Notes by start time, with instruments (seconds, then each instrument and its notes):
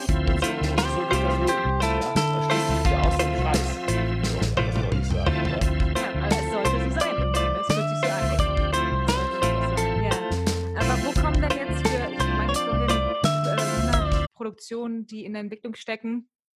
0.09 fingered electric bass D2, tonewheel organ F3 C4 E4, kick, closed hi-hat
0.27 kick
0.42 tonewheel organ F3 C4 E4, clean electric guitar A3 E4 F4 C5, closed hi-hat
0.61 fingered electric bass D2, snare
0.78 clean electric guitar G4 C5, snare, closed hi-hat
1.11 fingered electric bass C2, clean electric guitar A3 E4 F4 G4 C5, closed hi-hat
1.47 clean electric guitar G4 C5, closed hi-hat
1.65 fingered electric bass C2
1.80 clean electric guitar A3 E4 F4 A4 C5, snare, closed hi-hat
2.01 snare
2.15 fingered electric bass D3, clean electric guitar E4 A4, snare, closed hi-hat
2.50 tonewheel organ F3 C4 E4, clean electric guitar A3 E4 F4 A4 C5, open hi-hat
2.69 fingered electric bass D2
2.85 fingered electric bass D2, tonewheel organ F3 C4 E5, clean electric guitar F4, kick, closed hi-hat
3.04 kick
3.19 tonewheel organ F3 C4 E5, clean electric guitar A3 E4 F4 C5, closed hi-hat
3.38 fingered electric bass C2
3.54 snare, closed hi-hat
3.88 fingered electric bass A1, clean electric guitar A3 E4 F4 C5, closed hi-hat
4.23 snare
4.41 fingered electric bass A1, snare
4.57 fingered electric bass A1, clean electric guitar A3 E4 F4 C5, tonewheel organ D5, high tom
4.76 high tom
4.92 fingered electric bass C2, tonewheel organ F5, mid tom
5.10 tonewheel organ G5, mid tom
5.26 fingered electric bass D2, tonewheel organ F3 C4 E4 A5, clean electric guitar A3 E4 F4 C5, floor tom
5.45 floor tom
5.61 fingered electric bass D2, tonewheel organ F3 C4 E4, kick, closed hi-hat
5.80 kick
5.95 tonewheel organ F3 C4 E4, clean electric guitar A3 E4 F4 C5, closed hi-hat
6.14 fingered electric bass D2
6.31 clean electric guitar A4, snare, closed hi-hat
6.65 fingered electric bass C2, clean electric guitar A3 E4 F4 C5, closed hi-hat
7.00 clean electric guitar D5, closed hi-hat
7.18 fingered electric bass C2
7.34 clean electric guitar A3 E4 F4 C5 D5, closed hi-hat
7.69 fingered electric bass D3, clean electric guitar E5, snare, closed hi-hat
8.03 tonewheel organ F3 C4 E4, clean electric guitar A3 E4 F4 C5, open hi-hat
8.22 fingered electric bass D2
8.39 fingered electric bass D2, tonewheel organ F3 C4 G4, clean electric guitar D5, kick, closed hi-hat
8.57 kick
8.73 tonewheel organ F3 C4 E4, clean electric guitar A3 E4 F4 C5, closed hi-hat
8.92 fingered electric bass C2
9.08 clean electric guitar C5, snare, closed hi-hat
9.42 fingered electric bass A1, clean electric guitar A3 E4 F4 C5, closed hi-hat
9.77 clean electric guitar A4, closed hi-hat
9.96 fingered electric bass A1
10.11 clean electric guitar A3 E4 F4 C5, closed hi-hat
10.31 fingered electric bass F2, snare
10.47 snare, closed hi-hat
10.80 fingered electric bass C2, tonewheel organ F3 C4 E4, clean electric guitar A3 E4 F4 C5, open hi-hat
11.15 fingered electric bass D2, tonewheel organ F3 C4 E4, kick, closed hi-hat
11.35 kick
11.50 tonewheel organ F3 C4 D4, clean electric guitar A3 E4 F4 C5, closed hi-hat
11.69 fingered electric bass D2
11.85 clean electric guitar A4, snare, closed hi-hat
12.20 fingered electric bass C2, clean electric guitar A3 E4 F4 C5, closed hi-hat
12.49 clean electric guitar C#5
12.54 clean electric guitar D5, closed hi-hat
12.72 fingered electric bass C2
12.88 clean electric guitar A3 E4 F4 C5 D5, closed hi-hat
13.23 fingered electric bass D3, clean electric guitar E5, snare, closed hi-hat
13.43 snare
13.58 tonewheel organ F3 C4 E4, clean electric guitar A3 E4 F4 C5, open hi-hat
13.77 fingered electric bass D2
13.93 fingered electric bass D2, tonewheel organ F3 C4 E4, clean electric guitar D5, kick, closed hi-hat
14.12 kick, snare